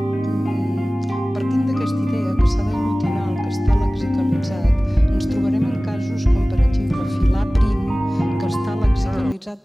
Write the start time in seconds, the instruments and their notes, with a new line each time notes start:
Already playing: tonewheel organ G#2 D#3 G3 A#3 C4, clean electric guitar G4, synth bell C6
0.13 clean electric guitar D#4
0.45 clean electric guitar F4, synth bell G#5
0.77 clean electric guitar F4
1.10 clean electric guitar G4, synth bell C6
1.42 clean electric guitar C4
1.74 clean electric guitar D4, synth bell D#6
2.07 clean electric guitar D4
2.38 tonewheel organ G2 G3 D4 F4, clean electric guitar F4, synth bell C6, kick, closed hi-hat
2.71 clean electric guitar D4, synth bell A#5
3.03 clean electric guitar F4, synth bell G5, snare, closed hi-hat
3.36 clean electric guitar F4, synth bell G#5
3.68 clean electric guitar G4, synth bell A#5, kick, closed hi-hat
4.00 clean electric guitar C4
4.32 clean electric guitar D4, snare, closed hi-hat
4.64 clean electric guitar D4, kick
4.96 tonewheel organ G#2 D#3 C4, clean electric guitar D#4, kick, closed hi-hat
5.29 clean electric guitar C4
5.61 clean electric guitar D#4, snare, closed hi-hat
5.94 clean electric guitar D#4
6.26 clean electric guitar F4, kick, closed hi-hat
6.58 clean electric guitar C4, kick
6.90 clean electric guitar D4, synth bell D6, snare, closed hi-hat
7.23 clean electric guitar D4, kick
7.55 clean electric guitar G4, tonewheel organ A#4, synth bell C6, kick, closed hi-hat
7.88 clean electric guitar D#4, synth bell A#5
8.19 clean electric guitar F4, synth bell G#5, snare, closed hi-hat
8.52 clean electric guitar F4, synth bell C6
8.84 clean electric guitar G4, kick, closed hi-hat
9.17 clean electric guitar C4